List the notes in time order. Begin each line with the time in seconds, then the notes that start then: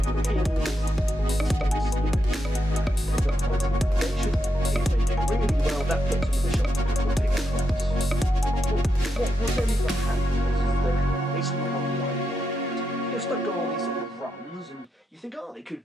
Already playing: G#1 D#3 G#3 B3 D#4 F#4 G#4 D#5
0.04 closed hi-hat
0.14 G#4
0.24 B4, closed hi-hat
0.35 D#4
0.45 F#4 D#5, kick, closed hi-hat
0.56 G#1 B3 D#4 F#4 G#4 D#5
0.66 G#4, snare, closed hi-hat
0.77 B4
0.87 D#4, closed hi-hat
0.98 D#5, kick
1.08 F#4, closed hi-hat
1.19 G#4
1.29 B4, open hi-hat
1.40 D#4, cross-stick
1.50 G#1 B3 D#4 F#4 G#4 D#5 F#5, kick, closed hi-hat
1.61 cross-stick
1.71 G#5, closed hi-hat
1.82 G#4
1.92 B4, closed hi-hat
2.03 D#4
2.13 F#4, kick, closed hi-hat
2.24 G#1 B3 D#4 F#4 G#4 D#5
2.34 G#4, snare, closed hi-hat
2.45 B4, cross-stick
2.55 F#5, closed hi-hat
2.76 D#5, closed hi-hat
2.87 F#4, kick, cross-stick
2.97 F#4, open hi-hat
3.08 B4
3.18 F#1 C#3 F#3 A#3 C#4 F4 F#4 C#5 F5, kick, closed hi-hat
3.29 cross-stick
3.39 closed hi-hat
3.50 A#4
3.60 C#5, closed hi-hat
3.71 F4
3.81 F#4 D#5, kick, closed hi-hat
3.92 F#1 A#3 C#4 F4 F#4 C#5
4.02 A#4, snare, closed hi-hat
4.13 C#5
4.23 F4, closed hi-hat
4.33 D#5, kick
4.44 F#4, closed hi-hat
4.55 A#4
4.65 C#5, open hi-hat
4.76 F4, cross-stick
4.86 F#1 A#3 C#4 F4 F#4 C#5, kick, closed hi-hat
5.07 closed hi-hat
5.17 A#4 G#5
5.28 C#5, closed hi-hat
5.38 F4
5.49 D#5, kick, closed hi-hat
5.59 F#1 A#3 C#4 F4 F#4 C#5 D#5
5.70 A#4, snare, closed hi-hat
5.80 C#5, cross-stick
5.91 F4 C#5, closed hi-hat
6.12 F#4, closed hi-hat
6.22 A#4, kick, cross-stick
6.33 C#5, open hi-hat
6.43 F4
6.54 F#1 A#3 C#4 F4 F#4 C#5, kick, closed hi-hat
6.65 cross-stick
6.75 closed hi-hat
6.85 A#4
6.96 C#5, closed hi-hat
7.07 F4
7.17 F#4 D#5, kick, closed hi-hat
7.27 F#1 A#3 C#4 F4 F#4 C#5
7.38 A#4, snare, closed hi-hat
7.48 C#5
7.59 F4, closed hi-hat
7.69 D#5, kick
7.80 F#4, closed hi-hat
7.90 A#4
8.01 C#5, open hi-hat
8.11 F4, cross-stick
8.22 F#1 A#3 C#4 F4 F#4 C#5 F#5, kick, closed hi-hat
8.42 G#5, closed hi-hat
8.53 A#4
8.64 C#5, closed hi-hat
8.74 F4
8.85 F#4, kick, closed hi-hat
8.95 F#1 A#3 C#4 F4 F#4 C#5
9.06 A#4, snare, closed hi-hat
9.16 C#5, cross-stick
9.27 F#4, closed hi-hat
9.47 F#1 A#3 C#4 F4 F#4 D#5, closed hi-hat
9.58 F#1 C#4 F#4, kick, cross-stick
9.69 A#4, open hi-hat
9.79 F#4
9.89 F#1 C#3 F#3 A#3 C#4 F4 F#4 C#5 F5, snare, open hi-hat